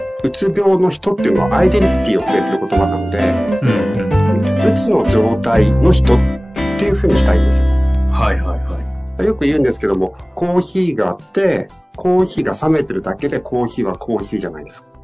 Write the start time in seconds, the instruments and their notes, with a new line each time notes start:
Already playing: felt piano C5
1.18 hollow-body jazz guitar A3, felt piano C5
1.35 upright bass C2, hollow-body jazz guitar G3, felt piano B4
1.51 hollow-body jazz guitar A3, felt piano C5
1.63 hollow-body jazz guitar B3, felt piano D5
1.80 hollow-body jazz guitar G3 B3 C4 E4, felt piano E5
2.20 hollow-body jazz guitar F4, felt piano A5
2.26 hollow-body jazz guitar G3 B3 C4 E4, felt piano G5
2.72 upright bass F2, hollow-body jazz guitar D4, felt piano F5
3.19 hollow-body jazz guitar G#3 C4 D4 F4, felt piano E5
3.33 hollow-body jazz guitar B3, felt piano D5
3.48 hollow-body jazz guitar G#3, felt piano C5
3.64 hollow-body jazz guitar G#3 C4 D4, felt piano B4
3.69 hollow-body jazz guitar G#3 F4
3.75 hollow-body jazz guitar G3, felt piano B4 C5
3.95 hollow-body jazz guitar G3, felt piano B4
4.11 upright bass G2, hollow-body jazz guitar D3, felt piano A4
4.26 hollow-body jazz guitar A3, felt piano C5
4.43 hollow-body jazz guitar B3, felt piano D5
4.56 hollow-body jazz guitar G3 C4, felt piano E5
4.61 hollow-body jazz guitar C4 D4 G4
4.99 hollow-body jazz guitar C4, felt piano E5
5.04 upright bass G2, hollow-body jazz guitar G3 B3 G4, felt piano D5
5.09 hollow-body jazz guitar D4
5.53 upright bass C2, hollow-body jazz guitar G3, felt piano C5
6.05 hollow-body jazz guitar G3 C4 D4 E4
6.56 upright bass D2, hollow-body jazz guitar G3 C4 D4 E4
6.87 upright bass C2
7.10 upright bass C2, hollow-body jazz guitar G3 C4
7.14 hollow-body jazz guitar D4 E4, felt piano C5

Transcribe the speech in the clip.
うつ病の人っていうのはアイデンティティを触れてる言葉なので、うんうん。うつの状態の人っていうふうにしたいんですよ。はいはいはい。よく言うんですけども、コーヒーがあって、コーヒーが冷めてるだけでコーヒーはコーヒーじゃないですか。